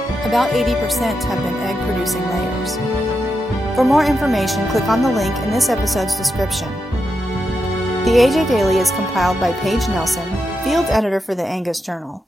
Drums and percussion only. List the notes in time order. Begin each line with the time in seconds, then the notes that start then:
0.09 taiko
0.52 taiko mid
0.66 taiko
1.23 taiko
1.38 taiko mid
1.80 taiko
2.37 taiko
2.79 taiko mid
2.94 taiko
3.50 taiko
3.93 taiko mid
4.07 taiko
4.64 taiko
4.78 taiko mid
5.21 taiko
5.78 taiko
6.21 taiko mid
6.35 taiko
6.92 taiko
7.35 taiko mid
7.48 taiko
8.05 taiko
8.20 taiko mid
8.63 taiko
9.20 taiko
9.63 taiko mid
9.77 taiko
10.33 taiko
10.91 taiko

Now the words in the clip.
about 80% have been egg producing layers. For more information, click on the link in this episode's description. The AJ Daily is compiled by Paige Nelson, field editor for the Angus Journal.